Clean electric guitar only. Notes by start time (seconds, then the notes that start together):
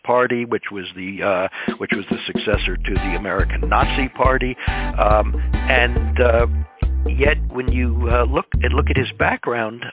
2.96 B3 D4 G4
3.80 B3 D4 G4
4.67 B3 D4 G4
5.54 B3 D4 G4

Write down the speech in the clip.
Party, which was the uh, which was the successor to the American Nazi Party. Um, and uh, yet when you uh, look and look at his background,